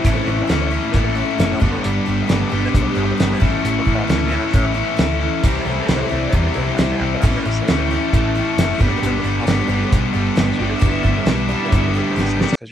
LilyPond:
<<
  \new Staff \with { instrumentName = "String machine" } { \time 4/4 \key g \lydian \tempo 4 = 134 c'8 e'8 r2. | d''8 a'8 g'4 g'2 | r8 b'8 e''8 cis''8 b'8 a'8 e'8 r8 | r8 a'8 c''8 d''8 e''8 c''8 r4 |
r4 g''8 a''8 g''8 a''8 g''8 a''8 | b''8 r2 e''8 g''8 e''8~ | e''4 e''8 e''4 g''4 r8 | }
  \new Staff \with { instrumentName = "Twelve-string acoustic guitar" } { \time 4/4 \key g \lydian <a, e a cis' e'>8 <a cis' e'>8 <e a cis' e'>8 <a cis' e'>4 <a cis' e'>8 <e a cis' e'>8 <g, d g b d' g'>8~ | <g, d g b d' g'>8 <g b d' g'>8 <g b d' g'>8 <g b d' g'>4 <g b d' g'>8 <g b d' g'>8 <a, e a cis' e'>8~ | <a, e a cis' e'>8 <a cis' e'>8 <e a cis' e'>8 <a cis' e'>4 <a cis' e'>8 <e a cis' e'>4 | <c e g c' e'>8 <g c' e'>8 <e g c' e'>8 <g c' e'>4 <g c' e'>8 <e g c' e'>4 |
<a, e a cis' e'>8 <a cis' e'>8 <e a cis' e'>8 <a cis' e'>4 <a cis' e'>8 <e a cis' e'>8 <g, d g b d' g'>8~ | <g, d g b d' g'>8 <g b d' g'>8 <g b d' g'>8 <g b d' g'>4 <g b d' g'>8 <g b d' g'>4 | <g, d g b d' g'>8 <g b d' g'>8 <g b d' g'>8 <g b d' g'>4 <g b d' g'>8 <g b d' g'>4 | }
  \new Staff \with { instrumentName = "Overdriven electric guitar" } { \time 4/4 \key g \lydian <a, e a cis' e'>8 <a cis' e'>8 <e a cis' e'>8 <a cis' e'>8 <a, e a cis' e'>8 <a cis' e'>4 <g, d g b d'>8 | <g, d g b d'>8 <g b d'>8 <d g b d'>8 <g b d'>8 <g, d g b d'>8 <g b d'>4 <a, e a cis' e'>8 | <a, e a cis' e'>8 <a cis' e'>8 <e a cis' e'>8 <a cis' e'>8 <a, e a cis' e'>8 <a cis' e'>4 <a cis' e'>8 | <c e g c' e'>8 <g c' e'>8 <e g c' e'>8 <g c' e'>8 <c e g c' e'>8 <g c' e'>4 <g c' e'>8 |
<a, e a cis' e'>8 <a cis' e'>8 <e a cis' e'>8 <a cis' e'>8 <a, e a cis' e'>8 <a cis' e'>4 <g, d g b d'>8 | <g, d g b d'>8 <g b d'>8 <d g b d'>8 <g b d'>8 <g, d g b d'>8 <g b d'>4 <g b d'>8 | <g, d g b d'>8 <g b d'>8 <d g b d'>8 <g b d'>8 <g, d g b d'>8 <g b d'>4 <g b d'>8 | }
  \new Staff \with { instrumentName = "Distorted electric guitar" } { \clef bass \time 4/4 \key g \lydian <a, e a>2 <a, e a>4. <g, d g>8~ | <g, d g>4. <g, d g>2 <a, e a>8~ | <a, e a>4. <a, e a>2 r8 | <c g c'>2 <c g c'>2 |
<a, e a>2 <a, e a>4. <g, d g>8~ | <g, d g>4. <g, d g>2 <g, d g>8~ | <g, d g>4. <g, d g>2 r8 | }
  \new Staff \with { instrumentName = "Picked electric bass" } { \clef bass \time 4/4 \key g \lydian a,,8 a,,8 d,4 a,,4 fis,,8 g,,8 | g,,8 g,,8 g,,8 g,,8 b,,8 g,,8 g,,8 a,,8 | a,,8 a,,8 d,4 a,,4 d,4 | c,8 c,8 c,8 c,8 e,8 c,8 c,8 c,8 |
a,,8 a,,8 d,4 a,,4 fis,,8 g,,8 | g,,8 g,,8 g,,8 g,,8 b,,8 g,,8 g,,8 g,,8 | g,,8 g,,8 b,,4 g,,4 gis,,4 | }
  \new DrumStaff \with { instrumentName = "Drums" } \drummode { \time 4/4 <hh bd>4 <hh sn>4 <hh bd>4 <hh sn>8 <bd sn>8 | hh4 <hh sn>4 <hh bd>4 <hh sn>8 <bd sn>8 | hh8 bd8 <hh sn>4 <hh bd>4 <hh sn>4 | <hh bd>4 <hh sn>4 <hh bd>4 <hh sn>4 |
<hh bd>4 <hh sn>8 sn8 <hh bd>4 <hh sn>8 bd8 | hh4 <hh sn>4 <hh bd>4 <hh sn>4 | <hh bd>8 bd8 <hh sn>4 <hh bd>4 sn8 sn8 | }
>>